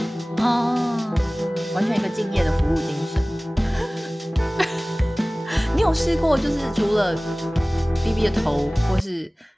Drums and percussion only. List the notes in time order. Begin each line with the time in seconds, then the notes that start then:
0.19 closed hi-hat
0.37 snare, open hi-hat
0.76 open hi-hat
0.99 closed hi-hat
1.16 kick, open hi-hat
1.39 closed hi-hat
1.56 open hi-hat
1.80 snare
1.96 snare, open hi-hat
2.19 closed hi-hat
2.36 open hi-hat
2.59 kick
2.76 open hi-hat
3.16 kick, open hi-hat
3.39 closed hi-hat
3.57 snare, open hi-hat
3.97 open hi-hat
4.20 closed hi-hat
4.36 kick, open hi-hat
4.78 open hi-hat
4.99 kick
5.17 snare, open hi-hat
5.57 snare, open hi-hat
5.78 kick
5.96 open hi-hat
6.37 snare, open hi-hat
6.59 closed hi-hat
6.76 snare, open hi-hat
7.17 open hi-hat
7.38 closed hi-hat
7.56 kick, open hi-hat
7.78 closed hi-hat
7.96 open hi-hat
8.19 snare
8.36 snare, open hi-hat
8.58 closed hi-hat
8.76 open hi-hat